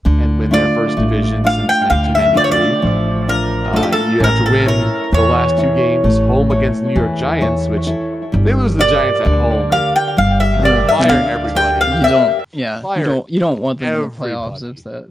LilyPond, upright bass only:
\new Staff \with { instrumentName = "Upright bass" } { \clef bass \time 9/8 \key d \minor \tempo 4. = 43 d,4 a,,4 d,4 a,,4. | a,,4 e,4 a,,4 e,4. | g,,4 d,4 g,,4 d,4. | }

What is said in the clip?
and win their first division since 1993. Uh, you have to win the last two games home against the New York Giants, which they lose the Giants at home. Ugh, Fire everybody. You don't, yeah, Fire you don't, you don't want them in the playoffs if that